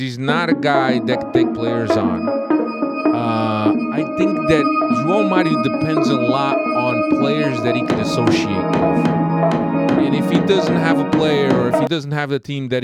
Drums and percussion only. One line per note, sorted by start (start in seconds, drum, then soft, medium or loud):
7.90 kick loud
8.27 kick loud
8.73 kick loud
9.05 kick loud
9.51 kick loud
9.89 kick loud
10.35 kick loud
10.67 kick loud
11.13 kick loud
11.50 kick loud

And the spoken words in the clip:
he's not a guy that can take players on, uh, I think that João Mario depends a lot on players that he could associate with. And if he doesn't have a player or if he doesn't have the team that